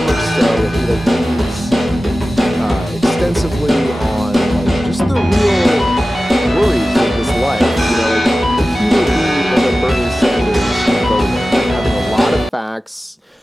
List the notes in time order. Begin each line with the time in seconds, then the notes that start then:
0.08 A1 A2 E3 A3, kick, crash
0.24 A2 E3, open hi-hat
0.41 A1 A2 E3, snare, open hi-hat
0.57 A2 E3, kick, open hi-hat
0.73 A2 E3, kick, open hi-hat
0.90 A1 A2 E3, kick, open hi-hat
1.06 E1 A2 E3, snare, open hi-hat
1.22 D#2 A2 E3 A3, open hi-hat
1.37 E1 E2 B2 E3 G#3 B3, kick, open hi-hat
1.55 E2 B2 E3 G#3, open hi-hat
1.71 E1 E2 B2 E3 G#3, snare, open hi-hat
1.87 E2 B2 E3 G#3, kick, open hi-hat
2.04 E2 B2 E3 G#3, kick, open hi-hat
2.20 E1 E2 B2 E3 G#3, kick, open hi-hat
2.36 B1 E2 B2 E3 G#3, snare, open hi-hat
2.52 E1 E2 B2 E3 G#3 B3, open hi-hat
2.69 A1 A2 E3 A3, kick, open hi-hat
2.86 A2 E3, open hi-hat
3.02 A1 A2 E3, snare, open hi-hat
3.19 A2 E3, kick, open hi-hat
3.35 A2 E3, kick, open hi-hat
3.51 A1 A2 E3, kick, open hi-hat
3.68 E1 A2 E3, snare, open hi-hat
3.84 D2 A2 E3 A3, open hi-hat
3.99 E1 E2 B2 E3 G#3 B3, kick, open hi-hat
4.16 E2 B2 E3 G#3, open hi-hat
4.32 E1 E2 B2 E3 G#3, snare, open hi-hat
4.48 E2 B2 E3 G#3, kick, open hi-hat
4.65 E2 B2 E3 G#3, kick, snare
4.82 E1 E2 B2 E3 G#3
4.98 B1 E2 B2 E3 G#3, mid tom
5.14 E1 E2 B2 E3 G#3 B3 G#5, floor tom
5.32 B1 B2 F#3 B3 D4 F#4 D5, kick, crash
5.47 B1 B2 F#3 B3 D4 F#4 D5 F#5
5.64 A1 B2 F#3 B3 D4 F#4 D5, snare, open hi-hat
5.80 B2 F#3 B3 D4 F#4 D5 B5, kick
5.97 B1 B2 F#3 B3 D4 F#4 D5 G#5, kick, open hi-hat
6.14 F#2 B2 F#3 B3 D4 F#4 D5 F#5
6.29 B1 B2 F#3 B3 D4 F#4 D5, snare, open hi-hat
6.45 B2 F#3 B3 D4 F#4 D5 E5, kick
6.62 B1 B2 F#3 B3 D4 F#4 D5, kick, open hi-hat
6.77 B1 B3 D4 F#4 D5
6.81 B2 F#3 B3
6.94 A1 B2 F#3 B3 D4 F#4 D5, snare, open hi-hat
7.11 B2 F#3 B3 D4 F#4 D5, kick
7.27 B1 B2 F#3 B3 D4 F#4 D5 F#5, kick, open hi-hat
7.43 F#2 B2 F#3 B3 D4 F#4 D5
7.59 D#2 B2 F#3 B3 D4 F#4 D5 E5, snare, open hi-hat
7.75 E1 E2 B2 E3 B3 E4 G#4 B4 G#5, kick, crash
7.92 E1 E2 B2 E3 B3 E4 G#4 B4
8.08 E1 E2 B2 E3 B3 E4 G#4 B4 F#5
8.25 D2 E2 B2 E3 B3 E4 G#4 B4, snare, open hi-hat
8.41 E2 B2 E3 B3 E4 G#4 B4 B5, kick
8.58 E1 E2 B2 E3 B3 E4 G#4 B4 G#5, kick, open hi-hat
8.73 B1 E2 B2 E3 B3 E4 G#4 B4 F#5
8.90 E1 E2 B2 E3 B3 E4 G#4 B4, snare, open hi-hat
9.06 F#1 F#2 C#3 F#3 A3 C#4 F#4 F#5, kick, crash
9.22 F#1 F#2 C#3 F#3 A3 C#4 F#4
9.39 F#1 F#2 C#3 F#3 A3 C#4 F#4
9.55 E1 F#2 C#3 F#3 A3 C#4 F#4 F#5, snare, open hi-hat
9.71 F#2 C#3 F#3 A3 C#4 F#4, kick
9.88 F#1 F#2 C#3 F#3 A3 C#4 F#4 E5, kick, open hi-hat
10.04 C#2 F#2 C#3 F#3 A3 C#4 F#4
10.20 F#1 F#2 C#3 F#3 A3 C#4 F#4 F#5, snare, open hi-hat
10.37 F#2 C#3 F#3 A3 C#4 F#4 G#5, kick
10.52 B1 B2 F#3 B3 D4 F#4, kick, crash
10.68 B1 B2 F#3 B3 D4 F#4
10.72 F#5
10.85 A1 B2 F#3 B3 D4 F#4, snare, open hi-hat
11.02 B2 F#3 B3 D4 F#4 B5, kick
11.17 B1 B2 F#3 B3 D4 F#4 G#5, kick, open hi-hat
11.35 F#2 B2 F#3 B3 D4 F#4 F#5
11.51 B1 B2 F#3 B3 D4 F#4, snare, open hi-hat
11.68 B2 F#3 B3 D4 F#4 E5, kick
11.84 B1 B2 F#3 B3 D4 F#4, kick, open hi-hat
12.00 B1 B2 F#3 B3 D4 F#4
12.17 A1 B2 F#3 B3 D4 F#4 D5, snare, open hi-hat
12.33 B2 F#3 B3 D4 F#4, kick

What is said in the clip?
much so that he like reads uh, extensively on like just the real worries of this life. You know, like he will be like a Bernie Sanders voter, like having a lot of facts